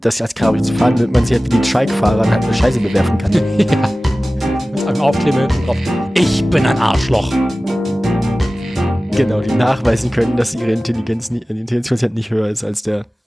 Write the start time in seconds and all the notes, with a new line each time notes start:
0.40 A1 G3 C4, closed hi-hat, cabasa
0.44 E4 A4
0.78 A1 G3 C4 E4 A4, closed hi-hat, cabasa
0.97 closed hi-hat
1.14 C2, kick, cross-stick, closed hi-hat
1.33 muted clean electric guitar stroke, closed hi-hat
1.51 G3 C4 E4 A4, closed hi-hat, cabasa
1.70 closed hi-hat, cabasa
1.85 G3 D4 F4, closed hi-hat, cabasa
1.91 A#4
2.05 kick, closed hi-hat, cabasa
2.24 A#1 F3 A#3 D4 G4, closed hi-hat, cabasa
2.42 F3 A#3 D4 G4, closed hi-hat, cabasa
2.60 G1, kick, cross-stick, closed hi-hat, long guiro
2.77 cabasa
2.95 F1 F3 A#3 D4 G4, closed hi-hat, cabasa
3.29 G#1 G#3 D#4 G4, closed hi-hat, cabasa
3.35 C5
3.68 G#1 D#3 G#3 C4 G4, closed hi-hat, cabasa
3.86 closed hi-hat
4.04 C2, kick, cross-stick, closed hi-hat
4.23 muted clean electric guitar stroke, closed hi-hat
4.40 D#3 G#3 C4 G4, closed hi-hat, cabasa
4.60 closed hi-hat, cabasa
4.74 G3 D4, closed hi-hat, cabasa
4.79 F4 A#4
4.95 closed hi-hat, cabasa
5.13 G1 F3 A#3 D4 G4, closed hi-hat, cabasa
5.32 F3 A#3 D4 G4, closed hi-hat, cabasa
5.50 E1, kick, cross-stick, closed hi-hat, long guiro
5.67 cabasa
5.85 G1 F3 A#3 D4 G4, closed hi-hat, cabasa
6.19 A1 G3 C4, closed hi-hat, cabasa
6.23 E4 A4
6.41 A2 E3
6.58 A1 G3 A3 C4 E4 G4, closed hi-hat, cabasa
6.76 A2 E3, closed hi-hat
6.94 C2, kick, cross-stick, closed hi-hat
7.13 A2 E3, muted clean electric guitar stroke, closed hi-hat
7.30 G3 A3 C4 E4 G4, closed hi-hat, cabasa
7.49 A2 E3, closed hi-hat, cabasa
7.64 G3 D4 F4, closed hi-hat, cabasa
7.70 A#4
7.85 G2 D3, closed hi-hat, cabasa
8.03 A#1 F3 G3 A#3 D4 F4 G4, closed hi-hat, cabasa
8.22 G2 D3 F3 A#3 D4 G4, closed hi-hat, cabasa
8.40 G1, kick, cross-stick, closed hi-hat, long guiro
8.57 G2 D3, cabasa
8.75 F1 F3 G3 A#3 D4 F4 G4, closed hi-hat, cabasa
8.95 G2 D3
9.09 G#1 G#3 D#4 G4, closed hi-hat, cabasa
9.15 C5
9.31 G#2 D#3
9.48 G#1 G3 G#3 C4 D#4 G4, closed hi-hat, cabasa
9.67 G#2 D#3, closed hi-hat
9.85 C2, kick, cross-stick, closed hi-hat
10.03 G#2 D#3, muted clean electric guitar stroke, closed hi-hat
10.21 G3 G#3 C4 D#4 G4, closed hi-hat, cabasa
10.40 G#2 D#3, closed hi-hat, cabasa
10.55 A3 E4 F4, closed hi-hat, cabasa
10.61 C5
10.75 F2 C3, closed hi-hat, cabasa
10.94 F1 F3 A3 C4 E4 A4, closed hi-hat, cabasa
11.12 F2 C3 F3 C4 E4 A4, closed hi-hat, cabasa
11.30 E1 E5 A5, kick, cross-stick, closed hi-hat, long guiro
11.48 F2 C3 D5 G5, cabasa
11.66 G1 F3 A3 C4 E4 A4 C5 F5, closed hi-hat, cabasa
11.85 F2 C3 G4 C5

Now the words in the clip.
dass sie als Cabrio zu fahren, damit man sie halt wie die Trike-Fahrer halt mit Scheiße bewerfen kann. ja. Mit einem Aufkleber hinten drauf. Ich bin ein Arschloch. genau, die nachweisen können, dass ihre Intelligenz, nie, die Intelligenzquotient nicht höher ist als der,